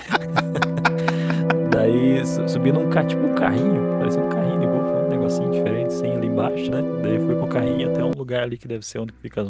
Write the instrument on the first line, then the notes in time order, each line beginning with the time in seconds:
analog synth pad
0.04 E3 C4 B4 D5
3.30 F3 G#4
6.56 E3 B4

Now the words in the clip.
Daí su- subi num ca- tipo um carrinho, parecia um carrinho de golfe, um negocinho diferente, assim, ali embaixo, né? Daí fui com o carrinho até um lugar ali que deve ser onde fica as